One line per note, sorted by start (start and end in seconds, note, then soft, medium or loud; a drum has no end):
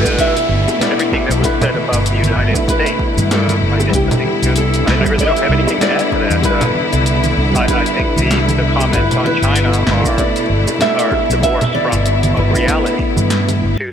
0.00 3.89 B2 medium
0.00 3.90 A3 medium
0.00 0.76 A3 medium
0.00 0.77 B3 medium
0.00 13.78 E4 medium
0.00 0.15 A4 medium
0.00 downlifter medium
0.05 0.78 D4 medium
0.05 0.79 E4 medium
0.05 kick loud
0.05 shaker medium
0.18 0.82 E5 loud
0.18 kick loud
0.18 closed hi-hat medium
0.18 shaker medium
0.37 closed hi-hat soft
0.37 shaker soft
0.49 0.64 G1 loud
0.68 high bongo medium
0.68 shaker medium
0.79 1.39 A3 medium
0.79 1.40 B3 medium
0.79 1.40 D4 medium
0.79 1.41 E4 medium
0.79 1.40 D5 medium
0.79 snare medium
0.79 closed hi-hat medium
0.79 shaker medium
0.99 closed hi-hat soft
0.99 shaker soft
1.12 kick medium
1.12 high bongo medium
1.29 1.41 B1 medium
1.29 shaker medium
1.41 1.60 A3 medium
1.41 1.60 B3 medium
1.41 1.61 D4 medium
1.41 1.62 E4 loud
1.41 kick loud
1.41 closed hi-hat medium
1.41 shaker medium
1.45 2.34 B4 medium
1.61 closed hi-hat soft
1.61 low conga loud
1.61 shaker soft
1.74 high conga medium
1.92 2.33 G1 medium
1.92 closed hi-hat soft
1.92 shaker medium
2.06 closed hi-hat medium
2.06 shaker medium
2.24 closed hi-hat soft
2.24 high conga medium
2.24 shaker soft
2.36 2.51 G1 medium
2.50 3.88 A3 medium
2.50 3.89 B3 medium
2.55 3.90 D4 medium
2.55 3.92 E4 loud
2.55 kick loud
2.55 shaker medium
2.68 3.27 B4 medium
2.68 kick loud
2.68 closed hi-hat medium
2.68 shaker medium
2.86 closed hi-hat soft
2.86 shaker soft
2.99 kick loud
3.17 3.63 G2 loud
3.17 high conga medium
3.17 shaker medium
3.31 3.77 A4 medium
3.31 snare medium
3.31 closed hi-hat medium
3.31 shaker medium
3.47 closed hi-hat soft
3.47 high bongo soft
3.47 high conga medium
3.47 shaker soft
3.61 3.89 G1 medium
3.80 high bongo medium
3.80 shaker medium
3.89 4.08 C2 medium
3.89 8.89 D3 medium
3.89 4.98 G3 medium
3.89 5.00 B3 medium
3.89 kick loud
3.93 8.90 B3 medium
3.93 5.01 D4 medium
3.93 5.02 E4 medium
3.93 4.57 G4 medium
3.93 closed hi-hat medium
3.93 shaker medium
4.11 closed hi-hat soft
4.11 low conga medium
4.11 shaker soft
4.24 high conga medium
4.42 4.83 C2 medium
4.42 closed hi-hat soft
4.42 shaker medium
4.56 5.21 A4 loud
4.56 closed hi-hat medium
4.56 shaker medium
4.74 closed hi-hat soft
4.74 shaker soft
4.87 5.02 C2 medium
4.87 snare medium
5.01 5.75 G3 medium
5.01 5.77 B3 medium
5.05 5.78 D4 medium
5.05 5.79 E4 loud
5.05 kick loud
5.05 shaker medium
5.18 5.78 E5 loud
5.18 kick loud
5.18 closed hi-hat medium
5.18 shaker medium
5.36 closed hi-hat soft
5.36 shaker soft
5.49 5.64 C2 loud
5.67 high bongo medium
5.67 shaker medium
5.78 6.39 G3 medium
5.78 6.40 B3 medium
5.78 6.40 D4 medium
5.78 6.41 E4 medium
5.78 snare medium
5.78 closed hi-hat medium
5.78 shaker medium
5.83 6.40 D5 medium
5.99 closed hi-hat soft
5.99 shaker soft
6.12 kick medium
6.12 high bongo medium
6.30 6.41 E2 medium
6.30 shaker medium
6.42 6.60 G3 medium
6.42 6.61 B3 medium
6.42 6.61 D4 medium
6.42 6.62 E4 loud
6.42 7.34 B4 medium
6.42 kick loud
6.42 closed hi-hat medium
6.42 shaker medium
6.61 closed hi-hat soft
6.61 low conga medium
6.61 shaker soft
6.75 high conga medium
6.93 7.34 C2 medium
6.93 closed hi-hat soft
6.93 shaker medium
7.06 closed hi-hat medium
7.06 shaker medium
7.24 closed hi-hat soft
7.24 high conga medium
7.24 shaker soft
7.37 7.52 C2 medium
7.51 8.88 G3 medium
7.51 8.89 B3 medium
7.51 kick loud
7.51 closed hi-hat soft
7.55 8.89 D4 medium
7.55 8.92 E4 loud
7.55 shaker medium
7.68 8.28 B4 medium
7.68 kick loud
7.68 closed hi-hat medium
7.68 shaker medium
7.86 closed hi-hat soft
7.86 shaker soft
7.99 kick loud
8.16 8.90 C2 medium
8.16 high conga medium
8.16 shaker medium
8.31 8.77 A4 medium
8.31 snare medium
8.31 closed hi-hat medium
8.31 shaker medium
8.48 closed hi-hat soft
8.48 high bongo soft
8.48 high conga medium
8.48 shaker soft
8.79 high bongo soft
8.79 shaker medium
8.89 9.08 G1 loud
8.89 9.98 A3 medium
8.89 10.00 B3 medium
8.93 13.78 B2 medium
8.93 11.41 A3 medium
8.93 10.01 D4 medium
8.93 10.02 E4 medium
8.93 9.25 B4 loud
8.93 kick loud
8.93 closed hi-hat medium
8.93 shaker medium
9.11 closed hi-hat soft
9.11 low conga medium
9.11 shaker soft
9.24 10.15 B4 loud
9.24 high conga medium
9.42 9.83 G1 medium
9.42 closed hi-hat soft
9.42 shaker medium
9.56 closed hi-hat medium
9.56 shaker medium
9.73 closed hi-hat soft
9.73 shaker soft
9.87 10.02 G1 loud
9.87 snare medium
10.01 10.75 A3 medium
10.01 10.77 B3 medium
10.01 kick loud
10.05 10.78 D4 medium
10.05 10.79 E4 medium
10.05 shaker medium
10.18 10.77 D5 loud
10.18 kick loud
10.18 closed hi-hat medium
10.18 shaker medium
10.36 closed hi-hat soft
10.36 shaker soft
10.49 10.64 G1 loud
10.68 high bongo medium
10.68 shaker medium
10.79 11.39 A3 medium
10.79 11.40 B3 medium
10.79 11.40 D4 medium
10.79 11.41 E4 medium
10.79 11.42 E5 loud
10.79 snare medium
10.79 closed hi-hat medium
10.79 shaker medium
10.99 closed hi-hat soft
10.99 shaker soft
11.12 kick medium
11.12 high bongo medium
11.29 11.41 B1 medium
11.29 shaker medium
11.40 11.59 A3 medium
11.40 11.60 B3 medium
11.40 13.78 B3 medium
11.40 11.61 D4 medium
11.40 11.61 E4 loud
11.40 11.72 E5 loud
11.40 kick loud
11.40 closed hi-hat medium
11.40 shaker medium
11.61 closed hi-hat soft
11.61 low conga medium
11.61 shaker soft
11.75 12.33 D5 loud
11.75 high conga medium
11.92 12.34 G1 medium
11.92 closed hi-hat soft
11.92 shaker medium
12.06 closed hi-hat medium
12.06 shaker medium
12.23 closed hi-hat soft
12.23 high conga medium
12.23 shaker soft
12.37 12.52 G1 medium
12.37 13.58 B4 medium
12.51 13.78 A3 medium
12.51 13.78 B3 medium
12.51 kick loud
12.55 13.78 D4 medium
12.55 13.78 E4 medium
12.55 shaker medium
12.68 kick loud
12.68 closed hi-hat medium
12.68 shaker medium
12.86 closed hi-hat soft
12.86 shaker soft
12.99 kick loud
13.17 13.64 G2 medium
13.17 high conga medium
13.17 shaker medium
13.30 snare medium
13.30 closed hi-hat medium
13.30 shaker medium
13.48 closed hi-hat soft
13.48 high bongo soft
13.48 high conga medium
13.48 shaker soft
13.62 13.78 G1 medium